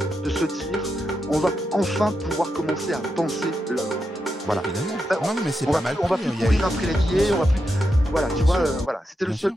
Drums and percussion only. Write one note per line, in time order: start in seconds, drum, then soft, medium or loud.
0.00 cross-stick medium
0.00 closed hi-hat medium
0.00 shaker soft
0.11 kick loud
0.11 shaker medium
0.25 closed hi-hat soft
0.36 cross-stick medium
0.36 open hi-hat medium
0.36 shaker medium
0.49 closed hi-hat medium
0.49 shaker soft
0.60 kick loud
0.60 shaker medium
0.74 cross-stick loud
0.74 closed hi-hat soft
0.84 open hi-hat medium
0.84 shaker loud
0.98 closed hi-hat medium
0.98 shaker soft
1.09 kick loud
1.09 cross-stick medium
1.09 shaker medium
1.23 closed hi-hat soft
1.33 open hi-hat medium
1.33 shaker medium
1.47 cross-stick medium
1.47 closed hi-hat medium
1.47 shaker soft
1.58 kick loud
1.58 shaker medium
1.71 closed hi-hat soft
1.82 open hi-hat medium
1.82 shaker medium
1.96 cross-stick medium
1.96 closed hi-hat medium
1.96 shaker soft
2.07 kick loud
2.07 shaker medium
2.20 closed hi-hat soft
2.31 cross-stick medium
2.31 open hi-hat medium
2.31 shaker medium
2.45 closed hi-hat medium
2.45 shaker soft
2.55 kick loud
2.55 shaker medium
2.69 cross-stick loud
2.69 closed hi-hat soft
2.79 open hi-hat medium
2.79 shaker medium
2.93 closed hi-hat medium
2.93 shaker soft
3.04 kick loud
3.04 cross-stick medium
3.04 shaker medium
3.18 closed hi-hat soft
3.29 open hi-hat medium
3.29 shaker loud
3.42 cross-stick loud
3.42 closed hi-hat medium
3.42 shaker soft
3.53 kick loud
3.53 shaker medium
3.67 closed hi-hat soft
3.77 open hi-hat medium
3.77 shaker medium
3.91 cross-stick medium
3.91 closed hi-hat medium
3.91 shaker soft
4.01 kick loud
4.01 shaker medium
4.15 closed hi-hat soft
4.26 cross-stick medium
4.26 open hi-hat medium
4.26 shaker medium
4.40 closed hi-hat medium
4.40 shaker soft
4.51 kick loud
4.51 shaker medium
4.64 cross-stick loud
4.64 closed hi-hat soft
4.75 open hi-hat medium
4.75 shaker loud
4.88 closed hi-hat medium
4.88 shaker soft
4.99 kick loud
4.99 cross-stick medium
4.99 shaker medium
5.13 closed hi-hat soft
5.24 open hi-hat medium
5.24 shaker medium
5.37 cross-stick loud
5.37 closed hi-hat medium
5.37 shaker soft
5.48 kick loud
5.48 shaker medium
5.62 closed hi-hat soft
5.72 open hi-hat medium
5.72 shaker medium
5.86 cross-stick medium
5.86 closed hi-hat medium
5.86 shaker soft
6.45 kick loud
6.45 shaker soft
6.59 cross-stick loud
6.59 closed hi-hat soft
6.59 shaker soft
6.70 open hi-hat medium
6.70 low bongo medium
6.70 shaker loud
6.84 closed hi-hat medium
6.84 shaker soft
6.95 kick loud
6.95 cross-stick medium
6.95 shaker soft
7.08 closed hi-hat soft
7.08 high bongo medium
7.19 open hi-hat medium
7.19 low bongo medium
7.19 shaker loud
7.32 cross-stick medium
7.32 closed hi-hat medium
7.32 high bongo loud
7.32 shaker soft
7.43 kick loud
7.43 shaker medium
7.57 closed hi-hat soft
7.57 low bongo medium
7.67 open hi-hat loud
7.67 shaker medium
7.81 cross-stick medium
7.81 closed hi-hat medium
7.81 shaker soft
7.92 kick loud
7.92 shaker medium
8.05 low bongo loud
8.05 shaker soft
8.16 cross-stick medium
8.16 open hi-hat medium
8.16 shaker medium
8.30 closed hi-hat medium
8.30 high bongo loud
8.30 shaker soft
8.40 kick loud
8.40 low bongo medium
8.40 shaker medium
8.54 cross-stick loud
8.54 closed hi-hat soft
8.54 shaker soft
8.65 open hi-hat loud
8.65 shaker medium
8.79 closed hi-hat medium
8.79 shaker soft